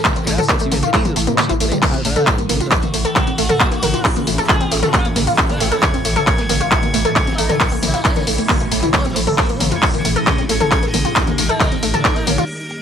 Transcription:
<<
  \new Staff \with { instrumentName = "Synth arpeggio sound" } { \time 4/4 \key c \mixolydian \tempo 4 = 135 a16 c'16 a16 a'16 bes16 a16 bes16 f'16 e'16 bes16 a16 bes16 bes16 e'16 a16 g16 | a16 c'16 a16 a'16 bes16 bes16 bes16 f'16 e'16 bes16 a16 a'16 a16 c'16 a16 a'16 | bes16 bes16 bes16 f'16 e'16 bes16 a16 a'16 a16 c'16 a16 a'16 bes16 bes16 bes16 f'16 | e'16 bes16 a16 a'16 a16 c'16 a16 a'16 bes16 bes16 bes16 f'16 e'16 bes16 a16 a'16 |
a16 c'16 a16 a'16 bes16 bes16 bes16 f'16 e'16 bes16 a16 a16 bes16 a16 a16 e'16 | a16 c'16 a16 a'16 a'16 bes16 bes16 f'16 e'16 bes16 a16 a'16 a16 c'16 a16 a'16 | a'16 bes16 bes16 f'16 e'16 bes16 a16 a'16 a16 c'16 a16 a'16 a'16 bes16 bes16 f'16 | }
  \new Staff \with { instrumentName = "Synth drone" } { \clef bass \time 4/4 \key c \mixolydian <a, e>1 | <a, e>1~ | <a, e>1~ | <a, e>1~ |
<a, e>1~ | <a, e>1~ | <a, e>1 | }
  \new Staff \with { instrumentName = "Sub bass" } { \clef bass \time 4/4 \key c \mixolydian r16 a,,16 a,,16 r8 a,,16 a,,16 r8 a,,16 a,,16 r8 a,,16 a,,16 r16 | r16 a,,16 a,,16 r8 a,,16 a,,16 r8 a,,16 a,,16 r8 a,,16 a,,16 r16 | r16 a,,16 a,,16 r8 a,,16 a,,16 r8 a,,16 a,,16 r8 a,,16 a,,16 r16 | r16 a,,16 a,,16 r8 a,,16 a,,16 r8 a,,16 a,,16 r8 a,,16 a,,16 r16 |
r16 a,,16 a,,16 r8 a,,16 a,,16 r8 a,,16 a,,16 r8 a,,16 a,,16 r16 | r16 a,,16 a,,16 r8 a,,16 a,,16 r8 a,,16 a,,16 r8 a,,16 a,,16 r16 | r16 a,,16 a,,16 r8 a,,16 a,,16 r8 a,,16 a,,16 r8 a,,16 a,,16 r16 | }
  \new DrumStaff \with { instrumentName = "Drums" } \drummode { \time 4/4 <hc hh bd tamb toml>16 <hh tamb>16 <hho tamb>16 <hh tamb toml>16 <hc hh bd tamb>16 <hh tamb>16 <hho tamb toml>16 <hh tamb>16 <hc hh bd tamb>16 <hh tamb toml>16 <hho tamb>16 <hh tamb>16 <hc hh tamb toml>16 <hh tamb>16 <hho tamb>16 <hh tamb toml>16 | <hc cymc hh bd tamb toml>16 <hh tamb>16 <hho tamb>16 <hh tamb toml>16 <hc hh bd tamb>16 <hh tamb>16 <hho tamb toml>16 <hh tamb>16 <hc hh bd tamb>16 <hh tamb toml>16 <hho tamb>16 <hh tamb>16 <hc hh bd tamb toml>16 <hh tamb>16 <hho tamb>16 <hh tamb toml>16 | <hc hh bd tamb>16 <hh tamb>16 <hho tamb toml>16 <hh tamb>16 <hc hh bd tamb>16 <hh tamb toml>16 <hho tamb>16 <hh tamb>16 <hc hh bd tamb toml>16 <hh tamb>16 <hho tamb>16 <hh tamb toml>16 <hc hh bd tamb>16 <hh tamb>16 <hho tamb toml>16 <hh tamb>16 | <hc hh bd tamb>16 <hh tamb toml>16 <hho tamb>16 <hh tamb>16 <hc hh bd tamb toml>16 <hh tamb>16 <hho tamb>16 <hh tamb toml>16 <hc hh bd tamb>16 <hh tamb>16 <hho tamb toml>16 <hh tamb>16 <hc hh bd tamb>16 <hh tamb toml>16 <hho tamb>16 <hh tamb>16 |
<hc hh bd tamb toml>16 <hh tamb>16 <hho tamb>16 <hh tamb toml>16 <hc hh bd tamb>16 <hh tamb>16 <hho tamb toml>16 <hh tamb>16 <hc hh bd tamb>16 <hh tamb toml>16 <hho tamb>16 <hh tamb>16 <hc hh bd tamb toml>16 <hh tamb>16 <hho tamb>16 <hh tamb toml>16 | <hc hh bd tamb toml>16 <hh tamb>16 <hho tamb>16 <hh tamb toml>16 <hc hh bd tamb>16 <hh tamb>16 <hho tamb toml>16 <hh tamb>16 <hc hh bd tamb>16 <hh tamb toml>16 <hho tamb>16 <hh tamb>16 <hc hh bd tamb toml>16 <hh tamb>16 <hho tamb>16 <hh tamb toml>16 | <hc hh bd tamb>16 <hh tamb>16 <hho tamb toml>16 <hh tamb>16 <hc hh bd tamb>16 <hh tamb toml>16 <hho tamb>16 <hh tamb>16 <hc hh bd tamb toml>16 <hh tamb>16 <hho tamb>16 <hh tamb toml>16 <hc hh bd tamb>16 <hh tamb>16 <hho tamb toml>16 <hh tamb>16 | }
>>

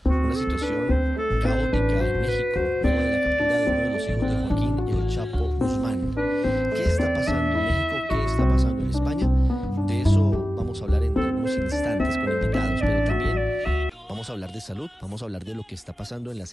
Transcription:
<<
  \new Staff \with { instrumentName = "Clarinet" } { \time 5/4 \key d \mixolydian \tempo 4 = 108 fis'8 a'8 b'8 c''8 a'8 c''8 b'8 c''8 b'8 c''8 | d''2. r2 | r4 b'8 c''4 d''8 e''4. fis'8~ | fis'8 r1 r8 |
a'8 c''8 d''8 e''8 c''8 e''8 d''8 e''8 d''8 e''8 | }
  \new Staff \with { instrumentName = "Felt piano" } { \time 5/4 \key d \mixolydian c'4 d'8 c'8 a8 c'8 d'8 fis'4 fis'8 | c'4 d'8 c'8 a8 c'8 d'8 fis'4 fis'8 | c'4 d'8 c'8 a8 c'8 d'8 e'4 e'8 | c'4 d'8 c'8 b8 d'8 e'8 g'4 g'8 |
c'4 d'8 c'8 a8 c'8 d'8 fis'4 fis'8 | }
  \new Staff \with { instrumentName = "Upright bass" } { \clef bass \time 5/4 \key d \mixolydian d,8 r16 d,8 r16 d,8 r16 a,,8. a,,8. a,,8 r16 d,8 | d,8 r16 d,8 r16 d,8 r16 a,,8. a,,8. a,,8 r16 d,8 | a,,8 r16 a,,8 r16 a,,8 r16 e,8. e,8. e,8 r16 a,,8 | c,8 r16 c,8 r16 c,8 r16 g,8. g,8 fis,8 e,8 d,8 |
d,8 r16 d,8 r16 d,8 r16 a,,8. a,,8. a,,8 r16 d,8 | }
>>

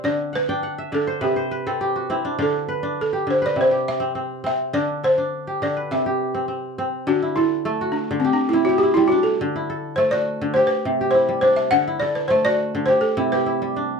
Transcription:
<<
  \new Staff \with { instrumentName = "Balafon" } { \time 4/4 \key d \mixolydian \tempo 4 = 103 d''8 b'4 a'8 g'4. r8 | a'4 a'8 c''16 d''16 c''8 e''4 e''8 | d''8 c''4 d''8 e''4. r8 | fis'8 e'4 d'8 c'16 d'16 e'16 fis'16 g'16 e'16 fis'16 a'16~ |
a'16 r8. c''16 d''8. c''16 b'8. c''8 c''16 e''16 | fis''8 d''16 b'16 c''16 d''8. c''16 a'8 b'4 r16 | }
  \new Staff \with { instrumentName = "Kora" } { \time 4/4 \key d \mixolydian << { r8 fis''16 g''16 fis''16 e''16 d''16 c''16 b'16 c''16 b'16 a'16 g'16 fis'16 e'16 d'16~ | d'16 r2. r8. | r1 | r1 |
r1 | r1 | } \\ { r1 | d'8 b'8. g'8 b'8 g'8. c'8. r16 | d'8 a'8. g'8 b'8 g'8. c'8. r16 | r16 e'16 a'8 a'16 fis'8. g'8 e'16 g'16 e'8 d'8~ |
d'16 e'16 a'8 a'16 fis'8. g'8. g'16 e'8 d'8~ | d'16 e'16 a'8 a'16 fis'8. g'8 e'16 g'16 e'8 d'8 | } >> }
  \new Staff \with { instrumentName = "Kora" } { \clef bass \time 4/4 \key d \mixolydian d8 r16 d'8 r16 d8 c8 r16 c'8 r16 c'8 | d8 r16 d'8 r16 d8 c8 r16 c'8 r16 c'8 | d8 r16 d'8 r16 d8 c8 r16 c'8 r16 c'8 | d8 r8 a8 r16 d16 r8 c8 r16 g8 r16 |
d8 r8 a8 r16 d16 r8 c8 r16 g8 r16 | d8 r8 a8 r16 d16 r8 c8 r16 g8 r16 | }
>>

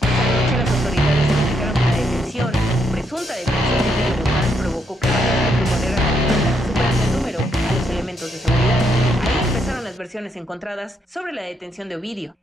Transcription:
<<
  \new Staff \with { instrumentName = "Distorted electric guitar" } { \clef bass \time 4/4 \key b \minor \tempo 4 = 96 b,,8. b,,16 b,,8 d,8. b,,8 b,,16 b,,8 r8 | a,16 b,,8 r8. b,,4 b,,16 d,16 b,,8 r8 | b,,8. b,,16 b,,8 d,8. b,,8 b,,16 b,,8 r8 | a,16 b,,8 r8. b,,4 b,,16 d,16 b,,8 r8 | }
  \new Staff \with { instrumentName = "Distorted electric guitar" } { \clef bass \time 4/4 \key b \minor b,,8. b,,16 b,,8 d,8. b,,8 b,,16 b,,8 r8 | a,16 b,,8 r8. b,,4 b,,16 d,16 b,,8 r8 | b,,8. b,,16 b,,8 d,8. b,,8 b,,16 b,,8 r8 | a,16 b,,8 r8. b,,4 b,,16 d,16 b,,8 r8 | }
  \new Staff \with { instrumentName = "Distorted electric guitar" } { \clef bass \time 4/4 \key b \minor b,,8. b,,16 b,,8 d,8. b,,8 b,,16 b,,8 r8 | a,16 b,,8 r8. b,,4 b,,16 d,16 b,,8 r8 | b,,8. b,,16 b,,8 d,8. b,,8 b,,16 b,,8 r8 | a,16 b,,8 r8. b,,4 b,,16 d,16 b,,8 r8 | }
  \new Staff \with { instrumentName = "Fingered electric bass" } { \clef bass \time 4/4 \key b \minor b,,,8. b,,,16 b,,,8 d,,8. b,,,8 b,,,16 b,,,8 r8 | a,,16 b,,,8 r8. b,,,4 b,,,16 d,,16 b,,,8 r8 | b,,,8. b,,,16 b,,,8 d,,8. b,,,8 b,,,16 b,,,8 r8 | a,,16 b,,,8 r8. b,,,4 b,,,16 d,,16 b,,,8 r8 | }
  \new DrumStaff \with { instrumentName = "Drums" } \drummode { \time 4/4 <cymc bd>4 hho8 bd8 <hho sn>8. <bd sn>16 hho4 | <hho bd>4 hho8 bd8 <hho sn>8. <bd sn>16 hho4 | <cymc bd>4 hho8 bd8 <hho sn>8. <bd sn>16 hho4 | <hho bd>4 hho8 bd8 <hho sn>8. <bd sn>16 hho4 | }
>>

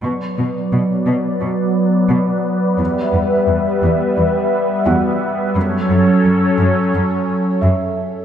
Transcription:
<<
  \new Staff \with { instrumentName = "Felt piano" } { \time 4/4 \key b \minor \tempo 4 = 87 cis'''2. r4 | r2. <fis' fis''>4~ | <fis' fis''>2 r4 e''4 | }
  \new Staff \with { instrumentName = "Analog synth pad" } { \time 4/4 \key b \minor << { <fis d''>1 | <g e''>1 | <fis cis''>1 | } \\ { <b b'>1~ | <b b'>1 | <cis' a'>1 | } >> }
  \new Staff \with { instrumentName = "Cello section" } { \clef bass \time 4/4 \key b \minor b,8 b,8 b,8 b,8 b,8 r8 b,8 r8 | e,8 e,8 e,8 e,8 e,8 r8 e,8 r8 | fis,8 fis,8 fis,8 fis,8 fis,8 r8 fis,8 r8 | }
>>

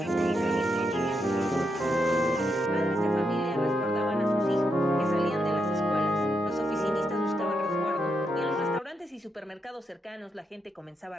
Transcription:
<<
  \new Staff \with { instrumentName = "Trumpet" } { \time 3/4 \key f \minor \tempo 4 = 102 r2. | r2. | \key aes \major c''4 ees''4 des''4 | ees''2 ees''4 |
aes'8 des''4 c''8 bes'4 | }
  \new Staff \with { instrumentName = "Flugelhorn" } { \time 3/4 \key f \minor f'8 bes'4 aes'8 g'4 | c''4 bes'4 aes'4 | \key aes \major aes'4 ees'4 f'4 | aes'2 bes'4 |
ees'4 f'8 g'8 f'8 aes'8 | }
  \new Staff \with { instrumentName = "Trombone" } { \clef bass \time 3/4 \key f \minor aes,4 bes,8 c8 bes,8 des8 | c8 bes,8 c8 e8 f4 | \key aes \major ees8 aes4 g8 f4 | ees8 f8 ees8 des8 ees8 g8 |
aes8 g8 f8 ees8 des8 f8 | }
  \new Staff \with { instrumentName = "Euphonium" } { \clef bass \time 3/4 \key f \minor f,8 f,8 g,8 f,8 g,8 f,8 | e,4 g,8 g,8 aes,8 bes,8 | \key aes \major c8 aes,8 bes,8 c8 des8 aes,8 | aes,2 ees,4 |
r2. | }
>>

